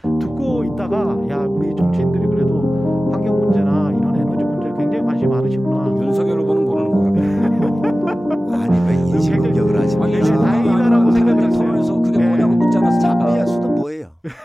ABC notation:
X:1
M:4/4
L:1/16
Q:1/4=69
K:Eb
V:1 name="Upright piano"
z16 | z16 | z16 | z8 z2 b g f d3 |]
V:2 name="Upright piano" clef=bass
E,, B,, D, B,, G, B, G, D, F,, C, A, C, C E C A, | G,, D, B, D, D F D B, C, G, E G, G B G E | G,, D, B, D, D F D B, F,, C, E, C, A, C A, E, | B,, F, B, F, E F E B, B,, F, D F, F B F D |]